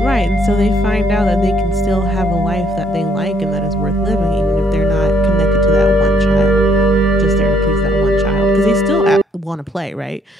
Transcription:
0.00 2.95 G1 medium
0.00 9.22 G3 medium
0.00 3.01 G4 medium
0.00 3.02 D5 medium
0.00 4.19 F5 medium
3.01 9.00 G1 medium
3.17 9.22 G4 medium
3.44 9.22 D5 medium
4.00 9.05 A#4 medium
9.06 9.22 G1 medium

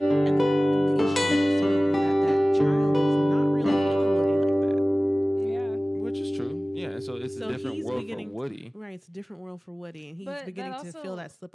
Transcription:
0.00 0.99 G2 medium
0.00 1.61 G3 medium
0.00 1.31 D4 medium
0.00 1.02 G4 soft
0.00 0.39 B4 medium
0.10 1.00 D3 medium
0.40 0.99 B4 soft
0.99 3.63 G2 medium
0.99 1.16 A4 medium
1.16 2.93 B4 soft
1.31 2.26 D4 soft
1.62 3.65 G3 medium
1.94 3.59 G4 soft
2.28 3.60 D4 soft
2.60 3.64 D3 soft
2.95 3.60 B4 soft
3.64 8.01 G2 soft
3.64 8.02 G3 soft
3.64 8.03 D4 soft
3.70 8.04 G4 soft
3.70 8.05 B4 soft

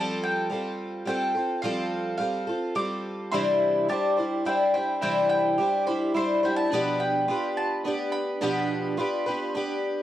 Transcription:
0.00 0.50 F3 medium
0.00 0.49 G3 medium
0.00 0.51 C4 medium
0.00 0.51 F4 medium
0.00 0.52 A4 loud
0.00 0.23 A5 loud
0.24 1.04 G5 loud
0.50 1.05 G3 medium
0.50 1.07 C4 medium
0.50 1.07 F4 medium
0.50 1.08 A4 medium
1.05 1.35 G3 medium
1.05 1.36 C4 medium
1.05 1.36 F4 medium
1.05 1.34 A4 medium
1.05 1.62 G5 loud
1.35 1.63 C4 soft
1.35 1.64 F4 soft
1.35 1.64 A4 soft
1.62 2.20 F3 medium
1.62 2.18 G3 medium
1.62 2.20 C4 medium
1.62 2.20 F4 medium
1.62 2.21 A4 loud
1.62 2.15 F5 medium
2.18 2.47 G3 medium
2.18 2.48 C4 medium
2.18 2.48 F4 medium
2.18 2.75 F5 medium
2.22 2.46 A4 medium
2.47 2.75 C4 soft
2.47 2.76 F4 soft
2.47 2.76 A4 soft
2.75 3.33 G3 medium
2.75 3.33 C4 medium
2.75 3.33 F4 medium
2.75 3.34 A4 medium
2.75 3.31 D6 loud
3.31 3.89 C3 medium
3.31 3.89 E3 medium
3.31 3.88 G3 medium
3.31 3.90 D4 medium
3.31 3.90 E4 medium
3.31 3.90 C5 medium
3.31 3.85 C6 loud
3.88 4.17 G3 medium
3.88 4.18 D4 medium
3.88 4.17 E4 medium
3.88 4.45 G4 medium
3.88 4.16 C5 medium
3.88 4.46 A5 medium
4.17 4.44 G3 soft
4.17 4.45 D4 soft
4.17 4.46 E4 soft
4.17 4.45 C5 soft
4.45 4.74 G3 medium
4.45 4.74 D4 medium
4.45 4.74 E4 medium
4.45 4.73 C5 medium
4.45 4.72 G5 loud
4.74 5.01 G3 soft
4.74 5.02 D4 soft
4.74 5.02 E4 soft
4.74 5.02 C5 soft
4.74 5.00 G5 medium
5.02 5.59 C3 medium
5.02 5.59 E3 medium
5.02 5.57 G3 medium
5.02 5.59 D4 medium
5.02 5.59 E4 medium
5.02 5.60 C5 medium
5.02 5.28 G5 medium
5.29 5.82 G5 medium
5.58 5.87 G3 medium
5.58 5.87 D4 medium
5.58 5.87 E4 medium
5.58 6.14 G4 medium
5.58 5.85 C5 medium
5.87 6.13 G3 soft
5.87 6.14 D4 soft
5.87 6.16 E4 medium
5.87 6.15 C5 medium
5.87 6.13 B5 medium
6.14 6.43 G3 medium
6.14 6.44 D4 medium
6.14 6.43 E4 medium
6.14 6.42 C5 medium
6.14 6.42 C6 loud
6.43 6.73 G3 soft
6.43 6.73 D4 soft
6.43 6.72 E4 soft
6.43 6.71 C5 medium
6.43 6.56 G5 medium
6.56 6.96 A5 medium
6.72 7.28 B2 medium
6.72 7.29 F3 medium
6.72 7.27 B3 medium
6.72 7.28 D4 medium
6.72 7.30 G4 medium
6.72 7.29 B4 medium
7.00 7.57 G5 medium
7.28 7.83 B3 medium
7.28 7.85 D4 medium
7.28 7.84 F4 medium
7.28 7.87 G4 medium
7.28 7.86 B4 medium
7.57 8.09 A5 medium
7.85 8.41 B3 medium
7.85 8.41 D4 medium
7.85 8.43 G4 medium
7.85 8.42 B4 medium
8.12 9.50 B5 loud
8.41 8.97 B2 medium
8.41 8.98 F3 medium
8.41 8.96 B3 medium
8.41 8.97 D4 medium
8.41 8.98 G4 medium
8.41 8.99 B4 medium
8.97 9.26 B3 medium
8.97 9.26 D4 medium
8.97 9.53 F4 medium
8.97 9.27 G4 medium
8.97 9.25 B4 medium
9.26 9.54 B3 soft
9.26 9.55 D4 medium
9.26 9.55 G4 medium
9.26 9.54 B4 medium
9.55 10.02 B3 medium
9.55 10.02 D4 medium
9.55 10.02 G4 medium
9.55 10.02 B4 medium

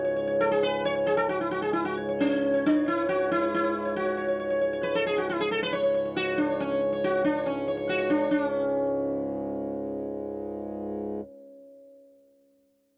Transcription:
0.00 8.29 C#2 medium
0.00 8.29 G#2 medium
0.00 0.12 F#4 medium
0.04 0.15 C#5 soft
0.16 0.26 C#5 soft
0.27 0.48 C#5 soft
0.41 0.51 A4 loud
0.51 0.62 G#4 medium
0.63 0.85 B4 loud
0.85 0.94 C#5 loud
0.95 1.16 C#5 soft
1.06 1.17 G#4 medium
1.17 1.29 A4 loud
1.29 1.40 F#4 medium
1.41 1.51 E4 medium
1.51 1.61 F#4 medium
1.62 1.73 G#4 medium
1.73 1.84 E4 medium
1.85 1.96 F#4 medium
1.97 2.07 C#5 soft
2.09 2.29 C#5 soft
2.20 2.66 C#4 medium
2.32 2.52 C#5 soft
2.54 2.74 C#5 soft
2.66 2.88 D4 medium
2.76 2.96 C#5 soft
2.88 3.08 E4 loud
2.98 3.17 C#5 soft
3.09 3.29 F#4 loud
3.18 3.39 C#5 soft
3.31 3.53 E4 loud
3.41 3.62 C#5 soft
3.54 3.96 E4 loud
3.63 3.84 C#5 soft
3.85 4.04 C#5 soft
3.96 4.59 F#4 medium
4.05 4.16 C#5 soft
4.17 4.27 C#5 soft
4.28 4.38 C#5 soft
4.40 4.49 C#5 soft
4.50 4.60 C#5 soft
4.61 4.72 C#5 soft
4.73 4.94 C#5 soft
4.83 4.95 B4 loud
4.95 5.06 A4 loud
5.06 5.18 G#4 medium
5.18 5.29 F#4 medium
5.29 5.40 E4 medium
5.40 5.51 G#4 medium
5.51 5.62 A4 loud
5.63 5.72 B4 loud
5.73 5.82 C#5 loud
5.83 5.93 C#5 soft
5.94 6.04 C#5 soft
6.05 6.25 C#5 soft
6.16 6.38 F#4 loud
6.28 6.47 C#5 soft
6.38 6.60 D4 medium
6.50 6.69 C#5 soft
6.60 6.80 C#4 medium
6.71 6.90 C#5 soft
6.93 7.12 C#5 soft
7.04 7.24 F#4 loud
7.24 7.46 D4 loud
7.36 7.55 C#5 soft
7.46 7.65 C#4 medium
7.68 7.76 C#5 soft
7.77 7.97 C#5 soft
7.89 8.10 F#4 loud
7.98 8.18 C#5 soft
8.10 8.31 D4 loud
8.21 8.40 C#5 soft
8.30 11.21 C#2 medium
8.30 11.21 G#2 medium
8.30 8.45 D4 medium
8.45 11.87 C#4 medium

